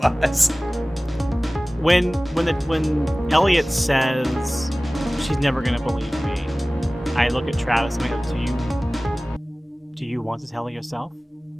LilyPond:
<<
  \new Staff \with { instrumentName = "Brass ensemble" } { \time 4/4 \key bes \minor \tempo 4 = 128 r16 <des' f' bes'>16 r4 <des' f' bes'>16 r2 r16 | r16 <des' f' bes'>16 r4 <des' f' bes'>2~ <des' f' bes'>8~ | <des' f' bes'>16 <des' f' bes'>16 r4 <des' f' bes'>16 r2 r16 | r16 <des' f' bes'>16 r4 <des' f' bes'>2~ <des' f' bes'>8~ |
<des' f' bes'>16 <des' f' bes'>16 r4 <des' f' bes'>16 r2 r16 | }
  \new Staff \with { instrumentName = "Reed electric piano" } { \time 4/4 \key bes \minor bes16 r16 des'16 r16 ees'16 aes'16 r4 des'16 bes16 r16 aes'16 r8 | bes16 r16 des'16 r16 ees'16 aes'16 r4 des'16 bes16 r16 aes'16 r8 | bes16 r16 des'16 r16 ees'16 aes'16 r4 des'16 bes16 r16 aes'16 r8 | bes16 r16 des'16 r16 ees'16 aes'16 r4 bes16 bes16 r16 bes16 r8 |
bes16 r16 des'16 r16 ees'16 aes'16 r4 des'16 bes16 r16 aes'16 r8 | }
  \new Staff \with { instrumentName = "String section" } { \time 4/4 \key bes \minor << { des'1~ | des'1~ | des'1~ | des'1 |
ees'1 | } \\ { <f bes>1~ | <f bes>1~ | <f bes>1~ | <f bes>1~ |
<f bes>1 | } >> }
  \new Staff \with { instrumentName = "Detuned saw bass" } { \clef bass \time 4/4 \key bes \minor bes,,1 | r8. des,16 des,2~ des,16 r8 bes,,16 | r4 des,4. f,,4 bes,,16 r16 | r8. des,16 des,4. bes,,8 ees,4 |
bes,,1 | }
  \new DrumStaff \with { instrumentName = "Drums" } \drummode { \time 4/4 <hh bd>8 hh8 <hh sn>8 hh8 hh16 sn16 <hh bd>16 bd16 <hh sn>16 bd16 hh8 | <hh bd>16 hh16 <hh bd>16 sn16 <hh sn>16 bd16 hh16 sn16 hh8 <hh bd>8 <hh sn>16 bd16 hh8 | <hh bd>8 hh8 <hh sn>8 hh8 hh16 sn16 <hh sn>32 <hh sn>32 <hh sn>32 <hh sn>32 <hh sn>16 bd16 hh8 | <hh bd>16 hh16 <hh bd>16 sn16 <hh sn>16 bd16 hh16 sn16 hh8 <hh bd>8 <hh sn>16 bd16 hh8 |
<hh bd>8 hh8 <hh sn>8 hh8 hh16 sn16 <hh bd>16 bd16 <hh sn>16 bd16 hh8 | }
>>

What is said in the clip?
us. When when the when Elliot says she's never gonna believe me, I look at Travis and I go, "Do you do you want to tell her yourself?"